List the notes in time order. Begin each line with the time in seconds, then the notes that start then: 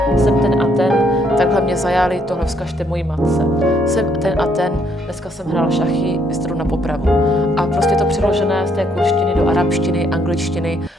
Already playing: C3 G3 G#3 C5 C#5 D#5 G#5 A#5
0.07 C#3
0.11 A#1 F3 G#3
0.18 C3
0.90 A#4 G5
1.24 E5
1.30 G#4 F5
2.02 muted upright bass stroke
2.42 D#2
3.18 C#3 D#3 F3
3.22 A#3
3.61 F4 C#5
4.34 D#5, muted upright bass stroke
4.38 G#4
4.74 G#1
5.46 D#3 F3
5.53 A#3 C4
6.65 G1
7.04 D#2 D3 G#3 C4 G#4 F5
7.71 F5
7.82 A#4 G5
8.19 F#2 D#5
8.23 G#4
8.97 G#4 F5
9.35 F2 D#3 F3 G#3 C4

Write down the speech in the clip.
Jsem ten a ten, takhle mě zajali, tohle vzkažte mojí matce. Jsem ten a ten, dneska jsem hrál šachy, jdu na popravu. A prostě to přeložené z té kurštiny do arabštiny, angličtiny